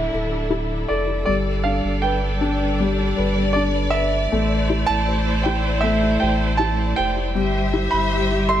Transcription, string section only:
Already playing: D3 D4 E4 A4
1.28 G3 D4 D5
4.33 A3 E4 C5
7.36 G3 G4 C5 E5

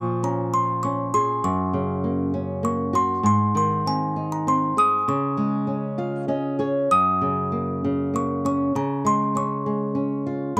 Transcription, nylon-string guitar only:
Already playing: A#2 F3
0.23 C#4
0.53 F4
0.84 C#4
1.14 G#4
1.44 F#2
1.73 C#3
2.04 A#3
2.34 C#4
2.63 A#3
2.93 F#4
3.23 G#2
3.55 D#3
3.86 C4
4.16 D#4
4.47 C4
4.77 G#4
5.08 C#3
5.37 G#3
5.67 C#4
5.98 F4 F5
6.28 C#4 D#5
6.59 G#4 C#5
6.91 F#2
7.22 C#3
7.52 A#3
7.84 C#3
8.14 A#3
8.45 C#4
8.75 C#3
9.05 G#3
9.35 C#4
9.66 G#3
9.95 C#4
10.27 F4
10.57 A2

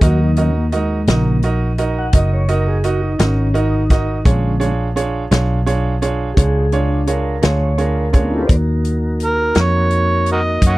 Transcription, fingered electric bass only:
0.01 D#2
1.08 A#1
2.14 F#1
3.20 G#1
4.25 A#1
5.31 B1
6.37 C#2
7.43 D2
8.49 D#2
9.56 F2
10.62 F#2

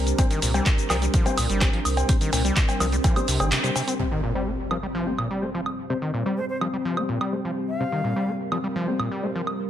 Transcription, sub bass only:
Already playing: C2
0.42 C2
0.90 C2
1.38 C2
1.50 G1
1.85 C2
2.33 C2
2.80 C2
3.28 C2
3.40 G1

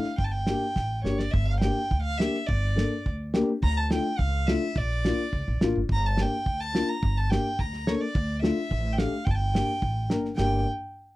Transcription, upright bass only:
0.19 G1
0.76 A1
1.04 G1
1.34 G1
1.91 D2
2.49 G1
3.06 D2
3.63 D2
4.19 C#2
4.76 A#1
5.33 C#2
5.48 A#1
5.62 A1
5.75 G1
5.89 G1
6.46 D2
7.03 G1
7.60 D2
8.16 D2
8.72 A1
9.27 G1
9.82 A1
10.10 G1
10.39 G1

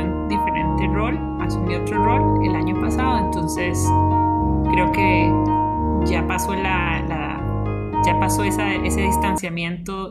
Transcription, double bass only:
Already playing: D#2
0.58 C#2
1.39 G#1
1.93 G#1
2.75 D#2
3.57 F#1
4.38 C#2
4.93 G#1
5.75 D#2
6.57 C#2
7.39 G#1
7.93 G#1
8.75 D#2

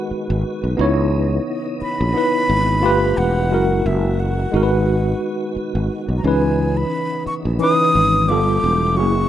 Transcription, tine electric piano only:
Already playing: G#3 D#4 F#4 B4
0.77 B3 D#4 E4
0.81 C#5
2.13 B3 D#4 E4
2.18 B4
2.81 A3 F4 G4
2.86 B4
3.50 G#3 E4 F#4
3.54 A#4
4.52 G#3 D#4 F#4
4.57 A#4
4.63 B4
6.23 E3 C#4 D#4
6.27 B4
7.59 E3 C#4 D#4
7.63 B4
8.27 G3 B3 F4
8.32 A4
8.95 F#3 A3 E4
9.00 A#3 G#4

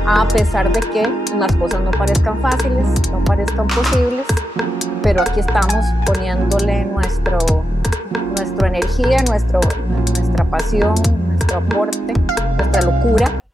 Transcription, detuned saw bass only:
Already playing: F1
1.49 F1
1.71 F1
1.94 C2
2.38 C2
3.04 F1
3.27 G#1
3.41 C2
5.04 D#1
5.26 D#1
5.49 A#1
5.93 A#1
6.96 C#2
7.04 D#1
8.60 D#1
8.82 D#1
9.04 A#1
9.49 A#1
10.38 D#1
10.82 F2
12.15 F1
12.37 F1
12.59 C2
13.04 C2

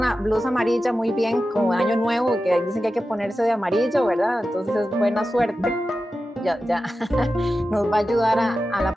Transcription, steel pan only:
0.35 A#4
1.08 G4
1.33 G#4
1.56 A#4
1.80 C5
2.27 D5
2.52 C5
3.72 D5
4.44 A#4
4.68 C5
4.93 D5
5.16 D#5
5.64 F5
5.89 D#5
7.13 C5
7.84 G#4
8.08 A#4
8.33 C5
8.56 D5
8.80 D#5

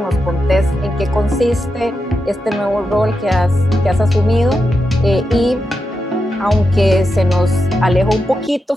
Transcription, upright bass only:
0.11 C#2
0.72 C#2
1.31 F2
2.91 G#1
3.31 F#1
3.92 F#1
4.51 B1
4.91 E1
6.51 F#1
7.12 F#1
7.71 B1

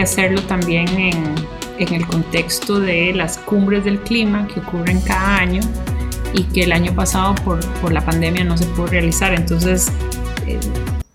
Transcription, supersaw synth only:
0.00 F#3
0.12 F#3
0.25 D4
0.37 F#3
0.50 F#3
0.62 F#4
0.75 F#3
0.87 F#4
1.00 B3
1.12 F#4
1.25 B3
1.37 B3
1.50 E4
1.62 B3
1.75 B3
1.87 D4
2.00 B3
2.12 B3
2.25 F#4
2.37 B3
2.50 B3
2.75 B3
2.87 B3
3.00 E4
3.12 B3
3.25 B3
3.37 F#4
3.50 B3
3.62 B3
3.75 D4
3.87 B3
4.00 B3
4.12 B3
4.25 C#4
4.37 B3
4.50 B3
4.62 B3
4.75 B3
4.87 D4
5.00 F#3
5.12 D4
5.25 F#3
5.37 F#3
5.50 C#4
5.62 F#3
5.75 F#3
5.87 B3
6.00 F#3
6.12 F#3
6.25 D4
6.37 F#3
6.50 F#3
6.75 F#3
6.87 F#3
7.00 C#4
7.12 F#3
7.25 F#3
7.37 D4
7.50 F#3
7.62 F#3
7.75 E4
7.87 F#3
8.00 F#3
8.12 F#3
8.25 D4
8.37 F#3
8.50 F#3
8.62 F#4
8.75 F#3
8.88 F#4
9.00 B3
9.12 F#4
9.25 B3
9.37 B3
9.50 E4
9.62 B3
9.75 B3
9.87 D4
10.00 B3
10.12 B3
10.25 F#4
10.37 B3
10.50 B3
10.75 B3
10.87 B3

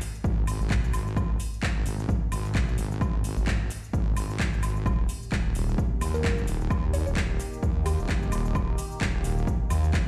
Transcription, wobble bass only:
0.24 G#1
0.60 G#1
0.70 B1
0.94 G#1
1.17 G#1
1.63 G#1
1.86 G#1
2.32 G#1
2.55 B1
2.78 G#1
3.01 G#1
3.37 G#1
3.93 G#1
4.17 G#1
4.53 G#1
4.86 D#1
5.32 D#1
5.55 D#1
6.01 D#2
6.24 G1
6.47 D#1
6.70 D#2
7.07 D#1
7.63 D#2
7.99 D#1
8.09 G1
8.32 D#1
8.55 D#1
9.01 D#1
9.24 D#1
9.70 D#2
9.93 G1

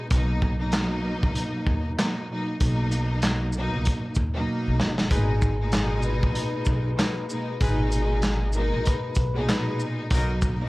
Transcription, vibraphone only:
5.11 G#4 G#5
6.04 B4 B5
7.61 G#4 G#5
8.55 A#4 A#5
8.86 B4 B5
9.36 G#4 G#5
9.49 B4 B5

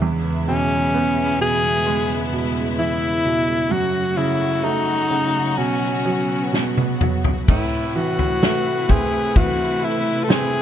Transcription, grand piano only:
0.02 E2
0.48 B2
0.94 B3
1.40 B2
1.86 G#3
2.33 B2
2.79 E3
3.25 B2
3.71 F#2
4.17 C#3
4.64 A3
5.10 C#3
5.58 B2
6.05 F#3
6.52 B2
7.01 F#3
7.49 A2
7.96 E3
8.43 A3
8.89 C4
9.36 E3
9.82 A3
10.28 C4

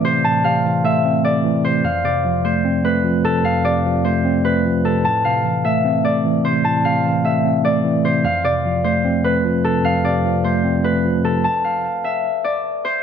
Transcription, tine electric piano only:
Already playing: A2 C3 E3 A3 C4
0.05 C3
0.25 A2
0.45 C3
0.65 E3
0.84 A3
1.05 C4
1.24 A3
1.44 E3
1.65 C3
1.84 F2
2.04 C3
2.25 F3
2.45 A3
2.65 C4
2.85 A3
3.04 F3
3.25 C3
3.44 F2
3.64 C3
3.85 F3
4.05 A3
4.25 C4
4.45 A3
4.65 F3
4.85 C3
5.05 A2
5.25 C3
5.45 E3
5.65 A3
5.85 C4
6.04 A3
6.25 E3
6.45 C3
6.65 A2
6.85 C3
7.05 E3
7.24 A3
7.45 C4
7.64 A3
7.84 E3
8.05 C3
8.24 F2
8.44 C3
8.65 F3
8.85 A3
9.04 C4
9.25 A3
9.44 F3
9.65 C3
9.84 F2
10.04 C3
10.25 F3
10.45 A3
10.65 C4
10.85 A3
11.05 F3
11.25 C3

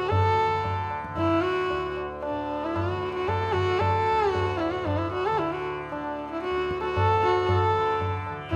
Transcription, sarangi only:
Already playing: F#4
0.09 A4
1.17 E4
1.41 F#4
2.23 D4
2.65 E4
2.76 F4
2.91 F#4
3.15 F#4
3.28 A4
3.52 F#4
3.79 A4
4.31 F#4
4.59 E4
4.71 F#4
4.85 D4
4.97 E4
5.12 F#4
5.26 A4
5.38 E4
5.52 F#4
5.91 D4
6.31 E4
6.44 F#4
6.80 F#4 A4
6.96 A4
7.22 F#4
7.48 A4
8.51 E4

